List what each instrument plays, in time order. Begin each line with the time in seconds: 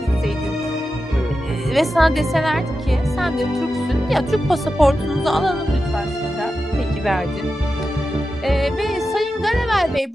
Already playing: cello section A#4
0.07 tuba A#1, double bass section A#1, viola section C#4 F4, french horn section D#4, violin section D#5 D#6, taiko
0.25 double bass section A#1, viola section C#4, taiko mid
0.42 tuba A#1, double bass section A#1, viola section C#4
0.59 double bass section A#1, viola section C#4
0.94 double bass section A#1, viola section C#4
1.10 tuba A#1, double bass section A#1, viola section C#4, french horn section C#4, violin section C#5 C#6, taiko
1.30 double bass section A#1, viola section C#4, taiko mid
1.45 double bass section A#1, tuba A#1, french horn section C4, viola section C#4, cello section G4, violin section C5 C6
1.65 double bass section A#1, viola section C#4, taiko mid
1.82 double bass section A#1, tuba A#1, viola section C#4, cello section F4
2.00 double bass section A#1, viola section C#4, taiko
2.17 tuba A#1, double bass section A#1, viola section C#4, cello section D#4
2.35 double bass section A#1, viola section C#4, taiko mid
2.52 tuba A#1, double bass section A#1, viola section C#4
2.69 double bass section A#1, viola section C#4
2.86 double bass section G1, tuba G1, french horn section B3, cello section D4, viola section D4 G4, violin section B4 B5, taiko
3.04 double bass section G1, viola section D4, taiko mid
3.21 double bass section G1, tuba G1, viola section D4, cello section G4
3.39 double bass section G1, viola section D4
3.56 cello section E4
3.74 double bass section G1, viola section D4
3.91 double bass section G1, tuba G1, viola section D4, taiko
4.09 double bass section G1, viola section D4, taiko mid
4.26 double bass section G1, tuba G1, french horn section D4, cello section D4, viola section D4, violin section D5 D6
4.44 double bass section G1, viola section D4, taiko mid
4.62 double bass section G1, tuba G1, viola section D4, cello section G4
4.79 double bass section G1, viola section D4, taiko
4.96 double bass section G1, tuba G1, viola section D4, cello section E4, french horn section G4, violin section G5 G6
5.16 double bass section G1, viola section D4, taiko mid
5.32 tuba G1, double bass section G1, viola section D4
5.51 double bass section G1, viola section D4
5.67 tuba D2, double bass section D2, viola section D4 A4, cello section F4, french horn section F4, violin section F5 F6, taiko
5.85 double bass section D2, viola section D4, taiko mid
6.02 double bass section D2, tuba D2, viola section D4
6.20 double bass section D2, viola section D4
6.38 cello section A4
6.55 double bass section D2, viola section D4
6.72 double bass section D2, tuba D2, viola section D4, french horn section E4, cello section G4, violin section E5 E6, taiko
6.89 double bass section D2, viola section D4, taiko mid
7.07 tuba D2, double bass section D2, viola section D4, french horn section D4, cello section F4, violin section D5 D6
7.25 double bass section D2, viola section D4, taiko mid
7.42 tuba D2, double bass section D2, viola section D4, cello section A4
7.60 double bass section D2, viola section D4, taiko
7.76 double bass section D2, tuba D2, viola section D4, cello section G4
7.95 double bass section D2, viola section D4, taiko mid
8.12 double bass section D2, tuba D2, viola section D4
8.30 double bass section D2, viola section D4
8.47 tuba F1, double bass section F2, viola section C4, cello section F4, french horn section A4, violin section A5 A6, taiko
8.66 double bass section F2, viola section C4
8.83 tuba F1, double bass section F2, viola section C4
9.00 double bass section F2, viola section C4
9.17 cello section A4
9.34 double bass section F2, viola section C4
9.52 tuba F1, double bass section F2, viola section C4, french horn section G4, cello section B4, violin section G5 G6, taiko
9.70 double bass section F2, viola section C4
9.86 tuba F1, double bass section F2, viola section C4, french horn section F4, cello section A4, violin section F5 F6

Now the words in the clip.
gitseydin evet. E, ve sana deselerdi ki sen de Türksün ya Türk pasaportunuzu alalım lütfen sizden. Peki verdin. Ee, ve Sayın Garavel Bey